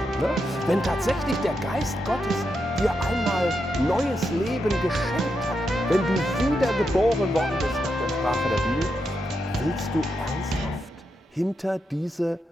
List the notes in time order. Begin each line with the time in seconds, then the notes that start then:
Already playing: C2 E3 C4 E4 G4
0.07 G4
0.13 C2, ride
0.22 C5
0.36 C2 E3 C4 E4 G4, snare, ride
0.54 G4
0.60 A1 E3 C4 E4 G4, ride
0.70 C5
0.85 G1 A#3 D4 G4, kick, ride
1.02 F4
1.09 G1, kick, ride
1.19 D4
1.32 G1 A#3 D4 G4, snare, ride
1.57 G1 A#3 D4 G4, ride
1.81 G1 A#3 D4 G4, kick, ride
2.05 G1 F4, ride
2.20 G4
2.30 G1 A#3 D4 G4, snare, ride
2.43 D5
2.54 E1 A#3 D4 G4 F5, ride
2.78 F1 F3 A3 C4 F4 F5, kick, ride, shaker
3.02 F1, kick, ride, shaker
3.16 shaker
3.26 F1 F3 A3 C4 F4, snare, ride, shaker
3.50 F1 F3 A3 C4 F4, ride, shaker
3.64 shaker
3.74 F1 F3 A3 C4 F4, kick, ride, shaker
3.98 F1, ride, shaker
4.13 shaker
4.21 F1 F3 A3 C4 F4, snare, ride, shaker
4.46 A1 F3 A3 C4 F4, ride
4.70 A#1 F3 A#3 D4 F4 C5, kick, ride, shaker
4.88 D5
4.95 A#1, kick, ride, shaker
5.05 A#4, shaker
5.19 A#1 F3 A#3 D4 F4 C5, snare, ride, shaker
5.37 D5
5.43 A#1 F3 A#3 D4 F4, ride, shaker
5.53 A#4
5.57 shaker
5.67 A#1 F3 A#3 D4 F4 C5, kick, ride, shaker
5.85 D5
5.91 A#1, ride, shaker
6.02 A#4, shaker
6.16 A#1 F3 A#3 D4 F4 C5, snare, ride, shaker
6.34 D5
6.39 C2 E3 C4 E4 G4, kick, ride, shaker
6.50 A4
6.63 C2 E3 C4 E4 G4, ride, shaker
6.67 C5
6.87 C2, kick, ride, shaker
7.12 C2 E3 C4 E4 G4, ride, shaker
7.36 C2 E3 C4 E4 G4 G5, ride, shaker
7.50 D5, shaker
7.60 C2 E3 C4 E4 G4 C5, kick, ride, shaker
7.74 D5
7.84 C2 C5, ride, shaker
7.98 shaker
8.08 C2 E3 C4 E4 C5, ride, shaker
8.12 G4
8.33 F#1 E3 C4 E4 G4, ride, shaker
8.57 G1 A#3 D4 G4, kick, ride, shaker
8.81 G1, kick, ride, shaker
8.96 shaker
9.05 G1 A#3 D4 G4, ride, shaker
9.30 G1 A#3 D4 G4, ride, shaker
9.43 shaker
9.54 G1 A#3 D4 G4, kick, ride, shaker
9.78 G1, ride, shaker
9.92 shaker
10.03 G1 A#3 D4 G4, ride, shaker
10.27 C2 A#3 D4 G4, ride, shaker
10.41 shaker
10.51 D2 F3 A3 D4, kick, crash, shaker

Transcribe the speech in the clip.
hat, ne? wenn tatsächlich der Geist Gottes dir einmal neues Leben geschenkt hat, wenn du wiedergeboren worden bist nach der Sprache der Bibel, willst du ernsthaft hinter diese